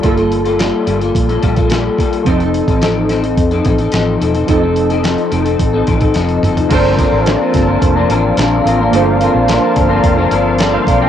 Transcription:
<<
  \new Staff \with { instrumentName = "Analog synth pad" } { \time 4/4 \key g \minor \tempo 4 = 108 << { r1 | r1 | r1 | <bes f'' c'''>1~ |
<bes f'' c'''>1 | } \\ { r1 | r1 | r1 | a''1 |
a''1 | } >> }
  \new Staff \with { instrumentName = "Synth keys" } { \time 4/4 \key g \minor << { r1 | r1 | r1 | r1 |
r2. <a' d''>16 <c'' f''>8 <d'' g''>16 | } \\ { <g bes f' a'>1 | <f c' ees' a'>1 | <f c' ees' a'>1 | <bes f' a' c''>1 |
<bes f' a' c''>1 | } >> }
  \new Staff \with { instrumentName = "Clean electric guitar" } { \time 4/4 \key g \minor <g bes f' a'>16 <bes f' a'>8 <bes f' a'>16 <g bes f' a'>8 <g bes f' a'>16 <bes f' a'>8 <bes f' a'>16 <g bes f' a'>16 <bes f' a'>16 <g bes f' a'>8 <g bes f' a'>8 | <f c' ees' a'>16 <c' ees' a'>8 <c' ees' a'>16 <f c' ees' a'>8 <f c' ees' a'>16 <c' ees' a'>8 <c' ees' a'>16 <f c' ees' a'>16 <c' ees' a'>16 <f c' ees' a'>8 <f c' ees' a'>16 <c' ees' a'>16 | <f c' ees' a'>16 <c' ees' a'>8 <c' ees' a'>16 <f c' ees' a'>8 <f c' ees' a'>16 <c' ees' a'>8 <c' ees' a'>16 <f c' ees' a'>16 <c' ees' a'>16 <f c' ees' a'>8 <f c' ees' a'>8 | <g, d f c' d' bes'>8 <f c' d' bes'>8 <g, d f c' d' bes'>16 <f c' d' bes'>8 <f c' d' bes'>8 <f c' d' bes'>16 <f c' d' bes'>8 <g, d f c' d' bes'>8 <f c' d' bes'>16 <f c' d' bes'>16 |
<g, d f c' d' bes'>8 <f c' d' bes'>8 <g, d f c' d' bes'>16 <f c' d' bes'>8 <f c' d' bes'>8 <f c' d' bes'>16 <f c' d' bes'>8 <g, d f c' d' bes'>8 <f c' d' bes'>16 <f c' d' bes'>16 | }
  \new Staff \with { instrumentName = "Fingered electric bass" } { \clef bass \time 4/4 \key g \minor g,,4~ g,,16 r16 g,,8 bes,,8 bes,,4 r8 | f,,8. a,,4~ a,,16 f,8 a,,8 a,,8 e,,8 | f,,4~ f,,16 r16 f,,8 a,,8 a,,8 f,,8 fis,,16 r16 | g,,8. a,,8 r16 g,,8 f,,8 a,,8 bes,,8 a,,8 |
g,,8. bes,,8 r16 g,,8 f,,8 g,,4 b,,8 | }
  \new DrumStaff \with { instrumentName = "Drums" } \drummode { \time 4/4 <hh bd>16 hh16 hh16 hh16 <hh sn>8 hh16 hh16 <hh bd>16 hh16 <hh bd>16 <hh bd>16 <hh sn>8 <hh bd>16 hh16 | <hh bd>16 hh16 hh16 <hh bd>16 <hh sn>8 <hh sn>16 hh16 <hh bd>16 hh16 <hh bd>16 hh16 <hh sn>8 hh16 hh16 | <hh bd>8 hh16 hh16 <hh sn>16 hh16 hh16 hh16 <hh bd>8 <hh bd>16 <hh bd>16 <hh sn>16 hh16 <hh toml>16 <hh tomfh>16 | <cymc hh bd>8 <hh bd>8 <hh sn>8 <hh bd sn>8 <hh bd>8 hh8 <hh sn>8 hh8 |
hh8 hh8 <hh sn>8 <hh bd>8 <hh bd>8 hh8 <hh sn>8 <hh bd>8 | }
>>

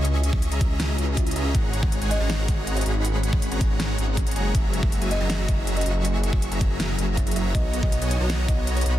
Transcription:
<<
  \new Staff \with { instrumentName = "Kalimba" } { \time 4/4 \key fis \mixolydian \tempo 4 = 160 r16 gis''8. r16 ais''8. r16 ais''8 r16 e''16 r16 e''16 r16 | fis''8 r16 fis''8 r16 dis''8. r16 fis''8 r16 e''16 r8 | r16 ais''8. r16 b''8. r16 b''8 r16 ais''16 r16 gis''16 r16 | e''8 r16 e''8 r16 dis''8. r16 e''8 r16 dis''16 r8 |
r16 gis''8. r16 ais''8. r16 ais''8 r16 e''16 r16 e''16 r16 | dis''8 r16 dis''8 r16 cis''8. r16 dis''8 r16 cis''16 r8 | }
  \new Staff \with { instrumentName = "Supersaw synth" } { \time 4/4 \key fis \mixolydian <cis' gis' dis'' e'' cis'''>8. <cis' gis' dis'' e'' cis'''>8 <cis' gis' dis'' e'' ais''>8 <cis' gis' dis'' e'' ais''>8. <cis' gis' dis'' e'' ais''>4 <cis' gis' dis'' e'' ais''>8 | <gis gis' cis'' fis'' ais''>8. <gis gis' cis'' fis'' ais''>8 <gis gis' cis'' fis'' gis''>8 <gis gis' cis'' fis'' ais''>8. <gis gis' cis'' fis'' ais''>4 <gis gis' cis'' fis'' b''>8~ | <gis gis' cis'' fis'' b''>8. <gis gis' cis'' fis'' b''>8 <gis gis' cis'' fis'' ais''>8 <gis gis' cis'' fis'' ais''>8. <gis gis' cis'' fis'' ais''>4 <gis gis' cis'' fis'' ais''>8 | <fis fis' gis' e'' ais''>8. <fis fis' gis' e'' ais''>8 <fis fis' gis' e'' gis''>8 <fis fis' gis' e'' ais''>8. <fis fis' gis' e'' ais''>4 <fis fis' gis' e'' cis'''>8~ |
<fis fis' gis' e'' cis'''>8. <fis fis' gis' e'' cis'''>8 <fis fis' gis' e'' ais''>8 <fis fis' gis' e'' ais''>8. <fis fis' gis' e'' ais''>4 <fis fis' gis' e'' ais''>8 | <b fis' cis'' dis'' ais''>8. <b fis' cis'' dis'' ais''>8 <b fis' cis'' dis'' gis''>8 <b fis' cis'' dis'' ais''>8. <b fis' cis'' dis'' ais''>4 <b fis' cis'' dis'' b''>8 | }
  \new Staff \with { instrumentName = "Ambient pad" } { \time 4/4 \key fis \mixolydian <cis cis' e' fis'>1 | <gis cis' fis'>1~ | <gis cis' fis'>1 | <fis e' gis' ais'>1~ |
<fis e' gis' ais'>1 | <b dis'>1 | }
  \new Staff \with { instrumentName = "Detuned saw bass" } { \clef bass \time 4/4 \key fis \mixolydian cis,8. cis,8 cis,8 cis,8. cis,4 cis,8 | gis,,8. gis,,8 gis,,8 gis,,8. gis,,4 gis,,8~ | gis,,8. gis,,8 gis,,8 gis,,8. gis,,4 fis,,8 | fis,,8. fis,,8 fis,,8 fis,,8. fis,,4 fis,,8~ |
fis,,8. fis,,8 fis,,8 fis,,8. fis,,4 fis,,8 | b,,8. b,,8 b,,8 b,,8. b,,4 b,,8 | }
  \new DrumStaff \with { instrumentName = "Drums" } \drummode { \time 4/4 hh8 hh16 bd16 hh16 hh16 <hh bd>8 <hh sn>8 hh8 <hh bd>16 hh32 hh32 hh8 | <hh bd>8 hh16 bd16 hh16 hh16 hh8 <hh sn>8 <hh bd>8 hh16 hh32 hh32 hh8 | hh8 hh16 bd16 hh16 hh16 <hh bd>8 <hh sn>8 hh8 <hh bd>16 hh32 hh32 hh8 | <hh bd>8 hh16 bd16 hh16 hh16 hh8 <hh sn>8 <hh bd>8 hh16 hh32 hh32 hh8 |
hh8 hh16 bd16 hh16 hh16 <hh bd>8 <hh sn>8 hh8 <hh bd>16 hh32 hh32 hh8 | <hh bd>8 hh16 bd16 hh16 hh16 hh8 <hh sn>8 <hh bd>8 hh16 hh32 hh32 hh8 | }
>>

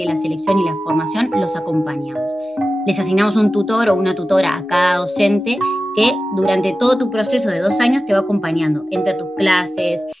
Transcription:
\new Staff \with { instrumentName = "Celesta" } { \time 6/8 \key fis \major \tempo 4. = 48 << { r8 b''8 ais''8 gis''4. | fis''4. eis''4 r8 | r8 cis'''8 ais''8 gis''4. | fis''4. fis''4 r8 | } \\ { dis'8 gis'8 dis'8 b'8 dis'8 dis''8 | cis'8 fis'8 cis'8 gis'8 cis'8 cis''8 | cis'8 fis'8 cis'8 ais'8 cis'8 cis''8 | dis'8 fis'8 dis'8 ais'8 dis'8 dis''8 | } >> }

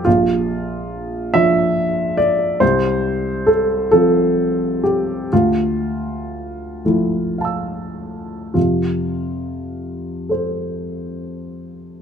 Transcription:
<<
  \new Staff \with { instrumentName = "Upright piano" } { \time 6/8 \key f \major \tempo 4. = 42 << { r2. | r2. | r2 <f'' a'' e'''>4 | r4. <a' c''>4. | } \\ { f'4. e''4 d''8 | c''4 a'8 a'4 g'8 | f'4. r4. | f'2. | } >> }
  \new Staff \with { instrumentName = "Upright piano" } { \clef bass \time 6/8 \key f \major bes,,4. <f d' f'>4. | c,4. <f c' f'>4. | d,4. <f a e'>4. | <f, c>2. | }
>>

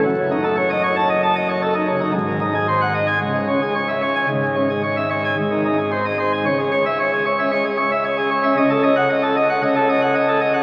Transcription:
<<
  \new Staff \with { instrumentName = "Pipe organ" } { \time 4/4 \key cis \minor \tempo 4 = 113 << { r4. r16 a''16 r2 | r4. r16 gis''16 r4. r16 gis''16 | r4. r16 gis''16 r4. r16 gis''16 | cis''16 gis'16 cis''16 e''16 cis''16 gis'16 cis''16 e''16 cis''16 gis'16 cis''16 e''16 cis''16 gis'16 cis''16 e''16 |
dis''16 a'16 dis''16 fis''16 dis''16 a'16 dis''16 fis''16 dis''16 a'16 dis''16 fis''16 dis''16 a'16 dis''16 fis''16 | } \\ { fis,16 cis16 dis'16 a'16 cis''16 dis''16 cis''16 r16 dis''16 a''16 dis''16 cis''16 a'16 dis'16 cis16 dis'16 | gis,16 dis16 dis'16 gis'16 bis'16 fis''16 dis''16 r16 cis16 gis16 cis'16 gis'16 cis''16 e''16 cis''16 r16 | gis,16 gis16 cis'16 gis'16 cis''16 e''16 cis''16 r16 gis,16 dis16 dis'16 gis'16 bis'16 dis''16 bis'16 r16 | cis4.~ cis16 cis'16 gis16 r4. cis'16 |
cis2 cis2 | } >> }
  \new Staff \with { instrumentName = "Pipe organ" } { \clef bass \time 4/4 \key cis \minor fis,,1 | gis,,2 cis,2 | gis,,2 gis,,2 | cis,1 |
cis,2 cis,2 | }
>>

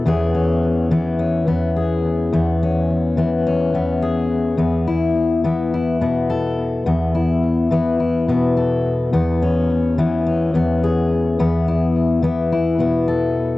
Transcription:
\new Staff \with { instrumentName = "Steel-string acoustic guitar" } { \time 4/4 \key e \major \tempo 4 = 106 << { <e b cis' gis'>8 cis'4 b8 cis'8 b8 gis'4 | b8 cis'4 b8 cis'8 b8 gis'4 | b8 e'4 b8 e'8 b8 a'4 | b8 e'4 b8 e'8 b8 a'4 |
b8 cis'4 b8 cis'8 b8 gis'4 | b8 e'4 b8 e'8 b8 a'4 | } \\ { e,4. e4 e,4. | e,4. e4 e,4. | e,4. e4 b,4. | e,4. e4 b,4. |
e,4. e4 e,4. | e,4. e4 b,4. | } >> }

